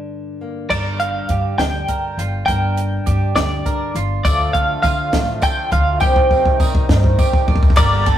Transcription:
0.00 0.69 G2 medium
0.00 1.57 D3 soft
0.00 0.67 D4 soft
0.41 0.67 A#3 soft
0.70 1.19 G1 medium
0.70 2.46 G2 medium
0.70 1.28 A#4 medium
0.70 0.98 D5 medium
0.70 kick soft
0.70 crash medium
1.00 1.58 F5 medium
1.00 closed hi-hat soft
1.29 1.54 G2 medium
1.29 1.88 D4 medium
1.29 1.88 G4 medium
1.29 kick soft
1.29 closed hi-hat medium
1.58 1.83 D2 medium
1.58 3.35 D3 medium
1.58 2.45 G5 medium
1.58 snare medium
1.58 closed hi-hat medium
1.88 2.47 D4 medium
1.88 2.17 A#4 medium
1.88 kick soft
1.88 closed hi-hat medium
2.17 2.42 G1 medium
2.17 2.47 F4 medium
2.17 closed hi-hat soft
2.46 2.96 G1 medium
2.46 4.24 G2 medium
2.46 3.06 D4 medium
2.46 3.05 A#4 medium
2.46 3.35 G5 medium
2.46 kick medium
2.46 closed hi-hat medium
2.77 closed hi-hat medium
3.06 3.31 G2 medium
3.06 3.65 D4 medium
3.06 3.64 G4 medium
3.06 kick medium
3.06 closed hi-hat medium
3.36 3.60 D2 medium
3.36 6.01 D3 medium
3.36 3.98 D5 medium
3.36 snare loud
3.36 closed hi-hat medium
3.66 4.21 D4 medium
3.66 3.94 A#4 medium
3.66 kick medium
3.66 closed hi-hat medium
3.95 4.19 G1 medium
3.95 4.24 F4 medium
3.95 closed hi-hat medium
4.24 4.73 D2 medium
4.24 4.83 D3 medium
4.24 6.00 D3 medium
4.24 4.82 F3 medium
4.24 6.00 F3 medium
4.24 6.00 A3 medium
4.24 4.84 D4 medium
4.24 6.00 F4 medium
4.24 4.84 F4 medium
4.24 4.83 A4 medium
4.24 4.84 A4 medium
4.24 4.52 D5 medium
4.24 kick medium
4.24 closed hi-hat medium
4.24 tambourine medium
4.40 tambourine soft
4.53 4.81 F5 medium
4.53 kick medium
4.53 closed hi-hat medium
4.83 5.07 D3 medium
4.83 5.13 F3 medium
4.83 5.14 D4 medium
4.83 5.41 F4 medium
4.83 5.13 F4 medium
4.83 5.43 F5 medium
4.83 kick medium
4.83 closed hi-hat medium
4.83 tambourine medium
4.87 5.12 A4 medium
5.12 5.37 A1 medium
5.12 5.73 D3 soft
5.12 5.73 F3 medium
5.12 5.73 D4 medium
5.12 5.72 F4 medium
5.12 5.71 A4 medium
5.12 kick medium
5.12 snare loud
5.12 closed hi-hat medium
5.12 tambourine soft
5.42 5.71 A4 medium
5.42 5.72 G5 loud
5.42 kick medium
5.42 closed hi-hat medium
5.42 tambourine medium
5.71 5.96 D2 medium
5.71 6.02 D4 soft
5.71 6.00 F4 medium
5.71 6.01 A4 medium
5.71 6.00 F5 medium
5.71 kick medium
5.71 closed hi-hat medium
5.98 6.50 C2 loud
5.98 7.74 C3 medium
5.98 6.60 C3 medium
5.98 7.74 D#3 medium
5.98 7.74 G3 medium
5.98 6.58 G3 medium
5.98 7.74 D#4 medium
5.98 6.58 G4 loud
5.98 7.14 G5 medium
5.98 kick loud
5.98 tambourine medium
6.03 6.59 C4 medium
6.03 6.60 D#4 medium
6.03 6.61 G4 medium
6.16 kick medium
6.31 kick medium
6.31 tambourine soft
6.45 kick medium
6.59 6.84 C3 medium
6.59 6.89 G3 medium
6.59 6.89 C4 medium
6.59 7.17 D#4 medium
6.59 6.88 D#4 medium
6.59 6.87 G4 medium
6.59 kick loud
6.59 tambourine medium
6.75 kick loud
6.89 7.13 G2 loud
6.89 7.49 C3 medium
6.89 7.48 G3 medium
6.89 7.48 C4 medium
6.89 7.48 D#4 medium
6.89 7.46 G4 medium
6.89 kick loud
6.89 snare loud
7.04 kick loud
7.19 7.47 G4 medium
7.19 kick loud
7.19 tambourine medium
7.33 kick loud
7.33 tambourine soft
7.47 7.72 C2 medium
7.47 7.77 C4 soft
7.47 7.77 D4 medium
7.47 7.78 D#4 medium
7.47 7.77 G4 medium
7.47 kick loud
7.56 kick loud
7.63 kick loud
7.63 tambourine soft
7.70 kick loud
7.76 8.17 G1 medium
7.76 8.06 G2 medium
7.76 8.17 D3 medium
7.76 8.06 D3 medium
7.76 8.17 G3 medium
7.76 8.07 G3 medium
7.76 8.17 A#3 medium
7.76 8.07 A#3 medium
7.76 8.07 D4 medium
7.76 8.17 G4 loud
7.76 8.05 G4 medium
7.76 8.05 A#4 medium
7.76 8.17 D5 loud
7.76 kick loud
7.76 clap loud
7.76 ride medium
7.76 tambourine loud
8.06 8.17 A#3 medium
8.06 8.17 D4 medium
8.06 8.17 G4 medium
8.06 8.17 A4 medium
8.06 kick medium
8.06 ride medium
8.06 tambourine soft
8.10 8.17 G3 medium

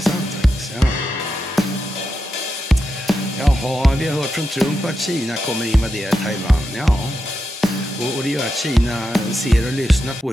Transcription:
0.06 snare loud
0.06 open hi-hat medium
0.06 tambourine medium
0.44 kick loud
0.44 open hi-hat medium
0.82 kick loud
0.82 crash loud
1.20 open hi-hat medium
1.57 snare loud
1.57 open hi-hat medium
1.57 tambourine loud
1.95 open hi-hat medium
2.33 open hi-hat medium
2.71 kick loud
2.71 open hi-hat medium
3.08 snare loud
3.08 open hi-hat loud
3.08 tambourine loud
3.47 kick medium
3.47 open hi-hat medium
3.85 kick loud
3.85 open hi-hat medium
4.23 open hi-hat medium
4.60 snare loud
4.60 open hi-hat medium
4.60 tambourine loud
4.99 open hi-hat medium
5.36 open hi-hat loud
5.74 kick medium
5.74 open hi-hat medium
6.11 snare loud
6.11 open hi-hat loud
6.11 tambourine loud
6.50 kick medium
6.50 open hi-hat medium
6.88 kick loud
6.88 open hi-hat medium
7.26 open hi-hat medium
7.63 snare loud
7.63 open hi-hat medium
7.63 tambourine loud
8.01 open hi-hat medium
8.39 open hi-hat loud
8.77 kick loud
8.77 open hi-hat medium
9.15 snare loud
9.15 open hi-hat medium
9.15 tambourine loud
9.52 kick loud
9.52 open hi-hat medium
9.90 kick loud
9.90 open hi-hat medium

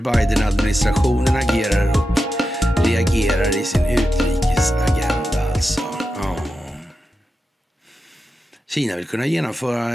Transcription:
0.14 0.78 F1 medium
0.14 2.35 D#4 medium
0.14 7.37 A#4 medium
0.14 0.28 F5 medium
0.14 kick loud
0.14 closed hi-hat medium
0.35 2.55 C5 medium
0.35 snare medium
0.35 closed hi-hat loud
0.51 closed hi-hat soft
0.59 cross-stick loud
0.59 snare soft
0.65 3.75 F5 medium
0.81 0.92 F1 loud
0.81 0.91 G#5 medium
0.81 closed hi-hat loud
0.86 4.39 G#5 medium
0.96 1.57 C2 medium
0.96 1.01 G#5 medium
0.96 kick loud
0.96 closed hi-hat medium
1.04 closed hi-hat medium
1.27 1.41 G#5 medium
1.27 kick loud
1.27 closed hi-hat loud
1.41 closed hi-hat medium
1.49 cross-stick loud
1.64 closed hi-hat medium
1.72 2.02 A#1 medium
1.72 6.05 C#4 medium
1.72 closed hi-hat loud
1.80 6.17 A#4 medium
1.94 2.08 C#6 medium
1.94 kick loud
1.94 closed hi-hat medium
2.09 2.15 A#1 medium
2.17 snare medium
2.17 closed hi-hat loud
2.32 closed hi-hat soft
2.40 cross-stick loud
2.40 snare soft
2.54 closed hi-hat soft
2.62 2.73 A#1 loud
2.62 3.07 F6 medium
2.62 closed hi-hat loud
2.77 3.09 F2 medium
2.77 2.84 A#3 medium
2.77 2.84 F4 medium
2.77 2.84 G#4 medium
2.77 2.84 D#5 medium
2.77 kick loud
2.77 closed hi-hat medium
2.85 snare medium
2.85 closed hi-hat medium
3.07 3.46 F1 loud
3.07 kick loud
3.07 closed hi-hat medium
3.22 closed hi-hat medium
3.30 cross-stick loud
3.44 3.50 G#1 medium
3.44 closed hi-hat medium
3.52 closed hi-hat loud
3.75 4.39 D#1 loud
3.75 3.89 D#5 medium
3.75 kick loud
3.75 closed hi-hat medium
3.97 snare medium
3.97 closed hi-hat loud
4.12 closed hi-hat soft
4.20 cross-stick loud
4.20 snare soft
4.33 7.36 F#5 medium
4.42 4.53 D#1 loud
4.42 4.52 F#5 medium
4.42 closed hi-hat loud
4.47 7.36 D#5 medium
4.57 5.18 A#1 medium
4.57 5.32 D#4 medium
4.57 5.32 A#4 medium
4.57 5.32 C#5 medium
4.57 4.62 F#5 medium
4.57 5.32 F#5 loud
4.57 kick loud
4.57 closed hi-hat medium
4.65 closed hi-hat medium
4.87 kick loud
4.87 closed hi-hat medium
5.02 5.07 G#5 medium
5.02 closed hi-hat medium
5.10 5.19 G#5 medium
5.10 cross-stick loud
5.25 closed hi-hat medium
5.32 5.63 G#1 medium
5.32 7.36 B3 medium
5.32 closed hi-hat loud
5.49 7.35 G#4 medium
5.55 kick loud
5.55 closed hi-hat medium
5.70 5.75 G#1 medium
5.77 5.87 B5 medium
5.77 snare medium
5.77 closed hi-hat loud
5.92 5.97 B5 medium
5.92 closed hi-hat medium
6.00 6.14 F#5 medium
6.00 cross-stick loud
6.00 snare soft
6.15 closed hi-hat soft
6.22 6.33 G#1 loud
6.22 closed hi-hat medium
6.37 6.69 D#2 medium
6.37 6.45 G#3 medium
6.37 6.45 D#4 medium
6.37 6.45 F#4 medium
6.37 6.45 C#5 medium
6.37 kick loud
6.37 closed hi-hat medium
6.45 snare medium
6.45 closed hi-hat medium
6.68 6.78 D#1 loud
6.68 6.77 D#5 medium
6.68 kick loud
6.68 closed hi-hat loud
6.82 6.88 D#5 medium
6.82 closed hi-hat medium
6.90 cross-stick loud
7.05 closed hi-hat medium
7.13 7.23 G#2 loud
7.13 closed hi-hat loud

